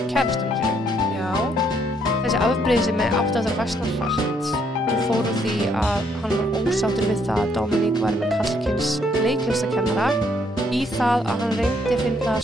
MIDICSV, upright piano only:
0, 0, Header, 1, 2, 480
1, 0, Start_track
1, 0, Key_signature, 0, "major"
1, 0, Tempo, 354610
1, 380, Time_signature, 4, 2, 24, 8
1, 16804, End_track
2, 0, Start_track
2, 0, Title_t, "Upright piano"
2, 0, Program_c, 0, 0
2, 208, Note_on_c, 0, 76, 97
2, 359, Note_on_c, 0, 52, 54
2, 362, Note_on_c, 0, 55, 52
2, 373, Note_on_c, 0, 60, 57
2, 673, Note_off_c, 0, 76, 0
2, 688, Note_on_c, 0, 79, 92
2, 844, Note_on_c, 0, 81, 93
2, 854, Note_off_c, 0, 79, 0
2, 1150, Note_off_c, 0, 81, 0
2, 1162, Note_on_c, 0, 79, 86
2, 1330, Note_off_c, 0, 79, 0
2, 1330, Note_on_c, 0, 81, 100
2, 1799, Note_off_c, 0, 81, 0
2, 1802, Note_on_c, 0, 84, 88
2, 2109, Note_off_c, 0, 84, 0
2, 2117, Note_on_c, 0, 72, 84
2, 2120, Note_on_c, 0, 81, 100
2, 2231, Note_off_c, 0, 52, 0
2, 2233, Note_off_c, 0, 55, 0
2, 2238, Note_off_c, 0, 60, 0
2, 2566, Note_off_c, 0, 72, 0
2, 2588, Note_off_c, 0, 81, 0
2, 2723, Note_on_c, 0, 83, 75
2, 2763, Note_off_c, 0, 83, 0
2, 2775, Note_on_c, 0, 75, 96
2, 2785, Note_on_c, 0, 84, 100
2, 3061, Note_off_c, 0, 75, 0
2, 3073, Note_on_c, 0, 52, 58
2, 3074, Note_off_c, 0, 84, 0
2, 3078, Note_on_c, 0, 54, 52
2, 3081, Note_on_c, 0, 75, 81
2, 3088, Note_on_c, 0, 60, 63
2, 3094, Note_on_c, 0, 84, 84
2, 3233, Note_off_c, 0, 75, 0
2, 3242, Note_off_c, 0, 84, 0
2, 3253, Note_on_c, 0, 75, 83
2, 3262, Note_on_c, 0, 84, 96
2, 3541, Note_off_c, 0, 75, 0
2, 3558, Note_off_c, 0, 84, 0
2, 3577, Note_on_c, 0, 74, 78
2, 3584, Note_on_c, 0, 82, 88
2, 3695, Note_off_c, 0, 52, 0
2, 3698, Note_off_c, 0, 54, 0
2, 3703, Note_off_c, 0, 60, 0
2, 3729, Note_off_c, 0, 74, 0
2, 3733, Note_off_c, 0, 82, 0
2, 3749, Note_on_c, 0, 74, 78
2, 3754, Note_on_c, 0, 82, 86
2, 4029, Note_off_c, 0, 74, 0
2, 4037, Note_off_c, 0, 82, 0
2, 4051, Note_on_c, 0, 74, 86
2, 4058, Note_on_c, 0, 82, 99
2, 4206, Note_off_c, 0, 74, 0
2, 4216, Note_off_c, 0, 82, 0
2, 4226, Note_on_c, 0, 53, 58
2, 4230, Note_on_c, 0, 57, 51
2, 4230, Note_on_c, 0, 71, 93
2, 4236, Note_on_c, 0, 59, 61
2, 4239, Note_on_c, 0, 79, 105
2, 4578, Note_off_c, 0, 53, 0
2, 4579, Note_off_c, 0, 57, 0
2, 4583, Note_off_c, 0, 59, 0
2, 5125, Note_off_c, 0, 71, 0
2, 5156, Note_off_c, 0, 79, 0
2, 5436, Note_on_c, 0, 86, 68
2, 5461, Note_off_c, 0, 86, 0
2, 5503, Note_on_c, 0, 87, 96
2, 6122, Note_off_c, 0, 87, 0
2, 6140, Note_on_c, 0, 82, 92
2, 6434, Note_off_c, 0, 82, 0
2, 6435, Note_on_c, 0, 79, 96
2, 6584, Note_off_c, 0, 79, 0
2, 6593, Note_on_c, 0, 70, 90
2, 6604, Note_on_c, 0, 79, 103
2, 6888, Note_off_c, 0, 70, 0
2, 6906, Note_off_c, 0, 79, 0
2, 6912, Note_on_c, 0, 52, 56
2, 6916, Note_on_c, 0, 55, 56
2, 6921, Note_on_c, 0, 60, 64
2, 7194, Note_off_c, 0, 52, 0
2, 7197, Note_off_c, 0, 55, 0
2, 7199, Note_off_c, 0, 60, 0
2, 9288, Note_on_c, 0, 55, 73
2, 9300, Note_on_c, 0, 59, 62
2, 9302, Note_on_c, 0, 60, 70
2, 9308, Note_on_c, 0, 67, 77
2, 9309, Note_on_c, 0, 64, 71
2, 9921, Note_off_c, 0, 55, 0
2, 9927, Note_off_c, 0, 59, 0
2, 9927, Note_off_c, 0, 60, 0
2, 9930, Note_off_c, 0, 67, 0
2, 9931, Note_off_c, 0, 64, 0
2, 11878, Note_on_c, 0, 54, 60
2, 11882, Note_on_c, 0, 57, 56
2, 11886, Note_on_c, 0, 60, 56
2, 11891, Note_on_c, 0, 62, 54
2, 11892, Note_on_c, 0, 66, 69
2, 12164, Note_off_c, 0, 54, 0
2, 12166, Note_off_c, 0, 57, 0
2, 12168, Note_off_c, 0, 60, 0
2, 12171, Note_off_c, 0, 62, 0
2, 12171, Note_off_c, 0, 66, 0
2, 12353, Note_on_c, 0, 54, 60
2, 12359, Note_on_c, 0, 57, 54
2, 12361, Note_on_c, 0, 60, 56
2, 12367, Note_on_c, 0, 62, 55
2, 12378, Note_on_c, 0, 69, 64
2, 12642, Note_off_c, 0, 54, 0
2, 12645, Note_off_c, 0, 57, 0
2, 12646, Note_off_c, 0, 60, 0
2, 12649, Note_off_c, 0, 62, 0
2, 12655, Note_off_c, 0, 69, 0
2, 13813, Note_on_c, 0, 55, 64
2, 13818, Note_on_c, 0, 57, 60
2, 13829, Note_on_c, 0, 59, 55
2, 13829, Note_on_c, 0, 62, 57
2, 13834, Note_on_c, 0, 67, 65
2, 15155, Note_off_c, 0, 55, 0
2, 15157, Note_off_c, 0, 57, 0
2, 15162, Note_off_c, 0, 59, 0
2, 15162, Note_off_c, 0, 62, 0
2, 15165, Note_off_c, 0, 67, 0
2, 16030, Note_on_c, 0, 52, 69
2, 16038, Note_on_c, 0, 55, 64
2, 16039, Note_on_c, 0, 60, 60
2, 16043, Note_on_c, 0, 64, 62
2, 16052, Note_on_c, 0, 67, 75
2, 16194, Note_off_c, 0, 52, 0
2, 16198, Note_off_c, 0, 55, 0
2, 16199, Note_off_c, 0, 60, 0
2, 16200, Note_off_c, 0, 64, 0
2, 16205, Note_off_c, 0, 67, 0
2, 16804, End_track
0, 0, End_of_file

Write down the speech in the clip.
kærastunni sínum. Já. Þessi afbreyði sem er átti að það vestna hratt. Hún fór úr því að hann var ósáttur við það að Dominík var með kallkins leiklistakennara í það að hann reyndi hreinlega